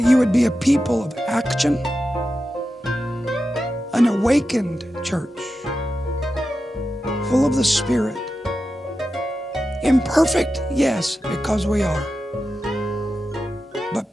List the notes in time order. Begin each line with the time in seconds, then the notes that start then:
0.03 F2 D#4 F4 A4 C5
0.07 D#5
0.44 D#4 F4 C5
0.74 D#4 F4 A4 C5
1.15 D#4 F4 C#5 F5
1.43 C2 D#4 F4 A4 C5 F5
1.84 D#4 F4 C5 F5 A5
2.14 D#4 F4 A4 C5
2.54 D#4 F4 C5
2.84 A#1 C#4 F4 A#4 C5
3.24 C#4 F4 C5 D#5
3.54 C#4 F4 A#4 C#5 F5
3.95 C#4 F4 F#4 A#4 C5
4.24 F2 C#4 A#4 C5
4.64 C#4 C5
4.94 C#4 A#4 C5
5.35 C#4 F#4 A#4 C5
5.64 C#2 C#4 F4 G#4 A#4 C#5
6.05 C#4 F4 A#4
6.18 C5
6.22 C5 D#5
6.34 C#4 F4 G#4 A#4 C#5
6.38 A#4
6.74 G#1 C#4 F4 A#4
7.03 G#1 C#4 F4 G#4 A#4
7.07 G#4 C#5
7.18 C5
7.45 C#4 F4 A#4
7.73 C#4 F4 G#4 A#4
7.77 F4
8.14 C#4 F#4 A#4
8.44 F#2 F4 F#4 A#4 C#5
8.84 F4 F#4 C#5
8.99 C5 D#5
9.13 F4 F#4 A#4 C#5 F5
9.53 C#2 F#4 C#5 D#5 F#5
9.83 C#2 F4 F#4 A#4 C#5 F#5
9.96 F5
10.24 F#4 C#5 D#5 F#5
10.55 F#4 A#4 C#5
10.94 F#4 A#4 C#5
11.22 C#2 C#4 F4 G#4 C#5
11.64 C#4 F4 C#5
11.76 C5 D#5
11.82 C5
11.91 C#4 G#4 C#5
11.95 F4 G#4 C#5
12.33 G#1 C#4 F4 C#5
12.44 C5
12.62 G#1 C#4 F4 G#4 C5
13.05 C#4 F4
13.32 C#4 F4 G#4 A#4
13.36 C#5
13.71 F#4 A#4 C#5
13.76 C#4 F#4